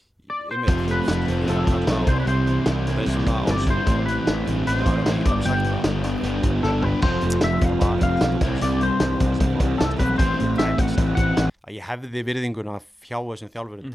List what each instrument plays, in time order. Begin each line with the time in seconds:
0.30 clean electric guitar D5
0.51 clean electric guitar C5
0.67 picked electric bass F1, distorted electric guitar F3, overdriven electric guitar C4 F4 A4, kick, closed hi-hat
0.88 distorted electric guitar A3, overdriven electric guitar F4 A4, clean electric guitar B4, closed hi-hat
1.07 picked electric bass F1, distorted electric guitar F3, overdriven electric guitar C4 F4, snare, closed hi-hat
1.12 overdriven electric guitar A4
1.28 picked electric bass F1, distorted electric guitar C4, overdriven electric guitar F4 A4, closed hi-hat
1.45 picked electric bass F1, overdriven electric guitar C4 F4 A4, distorted electric guitar F4, closed hi-hat
1.50 clean electric guitar A4
1.67 picked electric bass F1, distorted electric guitar A3, kick, closed hi-hat
1.86 picked electric bass B1, distorted electric guitar C4, overdriven electric guitar C4 F4 A4, snare, closed hi-hat
2.06 picked electric bass C2, distorted electric guitar C3, overdriven electric guitar G3 C4 E4, clean electric guitar C5, kick, closed hi-hat
2.20 clean electric guitar B4
2.25 picked electric bass C2, distorted electric guitar C3, overdriven electric guitar G3 C4 E4, clean electric guitar C5, closed hi-hat
2.46 distorted electric guitar E3, overdriven electric guitar C4 E4, closed hi-hat
2.65 picked electric bass C2, distorted electric guitar E3, overdriven electric guitar G3 C4, snare, closed hi-hat
2.70 overdriven electric guitar E4
2.87 distorted electric guitar C4, overdriven electric guitar C4 E4, snare, closed hi-hat
3.06 picked electric bass C2, overdriven electric guitar G3 C4, distorted electric guitar E4, closed hi-hat
3.10 overdriven electric guitar E4
3.18 snare
3.26 picked electric bass C2, distorted electric guitar G3, kick, closed hi-hat
3.46 picked electric bass G1, overdriven electric guitar G3 C4, distorted electric guitar C4, snare, closed hi-hat
3.50 overdriven electric guitar E4, clean electric guitar D5
3.66 overdriven electric guitar C4 E4, distorted electric guitar E4, kick, closed hi-hat
3.70 clean electric guitar C5
3.86 picked electric bass A1, distorted electric guitar A2, overdriven electric guitar E3 C4 E4, kick, closed hi-hat
4.06 distorted electric guitar E3, overdriven electric guitar E4, clean electric guitar B4, closed hi-hat
4.10 overdriven electric guitar C4
4.25 picked electric bass A1, overdriven electric guitar E3 C4 E4, distorted electric guitar E3, snare, closed hi-hat
4.46 picked electric bass A1, distorted electric guitar C4, overdriven electric guitar C4 E4, closed hi-hat
4.66 picked electric bass A1, overdriven electric guitar E3 C4 E4, distorted electric guitar E4, clean electric guitar B4, closed hi-hat
4.77 clean electric guitar C5, snare
4.86 picked electric bass A1, distorted electric guitar A3, kick, closed hi-hat
5.05 picked electric bass A1, overdriven electric guitar E3 C4, distorted electric guitar C4, snare, closed hi-hat
5.10 overdriven electric guitar E4
5.25 picked electric bass G1, distorted electric guitar G2, overdriven electric guitar B3 D4, clean electric guitar D5, kick, closed hi-hat
5.29 overdriven electric guitar G3
5.45 picked electric bass G1, distorted electric guitar G2, overdriven electric guitar G3 B3 D4, clean electric guitar G5, closed hi-hat
5.64 distorted electric guitar D3, overdriven electric guitar B3 D4, closed hi-hat
5.83 picked electric bass G1, distorted electric guitar G3, overdriven electric guitar G3 B3, snare, closed hi-hat
5.88 overdriven electric guitar D4
6.03 overdriven electric guitar B3 D4, distorted electric guitar D4, snare, closed hi-hat
6.23 picked electric bass G1, overdriven electric guitar G3 B3, distorted electric guitar G4, closed hi-hat
6.28 overdriven electric guitar D4
6.43 picked electric bass G1, distorted electric guitar B3, kick, closed hi-hat
6.62 picked electric bass G1, overdriven electric guitar G3 B3 D4, distorted electric guitar D4, clean electric guitar A4, snare
6.82 overdriven electric guitar B3 D4, distorted electric guitar G4, clean electric guitar B4, floor tom
7.02 picked electric bass F1, distorted electric guitar F2, overdriven electric guitar C4 F4 A4, clean electric guitar C5, kick, crash
7.21 picked electric bass F1, distorted electric guitar A3, overdriven electric guitar C4 F4, closed hi-hat
7.41 picked electric bass F1, distorted electric guitar F3, overdriven electric guitar C4 F4, clean electric guitar E5, snare, closed hi-hat
7.61 picked electric bass F1, overdriven electric guitar C4 F4, distorted electric guitar C4, clean electric guitar F5, kick, closed hi-hat
7.81 picked electric bass F1, overdriven electric guitar C4 F4, distorted electric guitar F4, kick, closed hi-hat
8.01 picked electric bass F1, distorted electric guitar C4, overdriven electric guitar C4 F4, clean electric guitar F5, kick, closed hi-hat
8.21 picked electric bass B1, distorted electric guitar F3, overdriven electric guitar C4 F4, snare, closed hi-hat
8.41 picked electric bass C2, distorted electric guitar C3, overdriven electric guitar G3 C4 E4, kick, closed hi-hat
8.61 picked electric bass C2, distorted electric guitar C3, overdriven electric guitar G3 C4 E4, clean electric guitar D5, closed hi-hat
8.81 distorted electric guitar G3, overdriven electric guitar G3 C4, clean electric guitar C5, closed hi-hat
9.00 picked electric bass C2, distorted electric guitar E3, overdriven electric guitar G3 C4, snare, closed hi-hat
9.20 picked electric bass C2, overdriven electric guitar G3 C4, distorted electric guitar C4, kick, closed hi-hat
9.40 picked electric bass C2, overdriven electric guitar G3 C4, distorted electric guitar E4, kick, closed hi-hat
9.60 picked electric bass C2, overdriven electric guitar G3 C4, distorted electric guitar C4, kick, closed hi-hat
9.78 picked electric bass C2, distorted electric guitar E3, overdriven electric guitar G3 C4, clean electric guitar A4, snare, closed hi-hat
9.99 picked electric bass B1, overdriven electric guitar G3 C4, distorted electric guitar C4, clean electric guitar B4, kick, closed hi-hat
10.18 picked electric bass A1, distorted electric guitar A2, overdriven electric guitar E3 C4 E4, clean electric guitar C5, kick, closed hi-hat
10.38 picked electric bass A1, overdriven electric guitar E3 C4, distorted electric guitar A3, closed hi-hat
10.58 picked electric bass A1, overdriven electric guitar E3 C4, distorted electric guitar E3, clean electric guitar E5, snare, closed hi-hat
10.77 picked electric bass A1, overdriven electric guitar E3 C4, distorted electric guitar C4, clean electric guitar F#5, kick, closed hi-hat
10.97 picked electric bass A1, overdriven electric guitar E3 C4, distorted electric guitar E4, kick, closed hi-hat
11.15 picked electric bass A1, overdriven electric guitar E3 C4, distorted electric guitar C4, clean electric guitar F#5, kick, closed hi-hat
11.36 picked electric bass A1, overdriven electric guitar E3 C4, distorted electric guitar E3, snare, closed hi-hat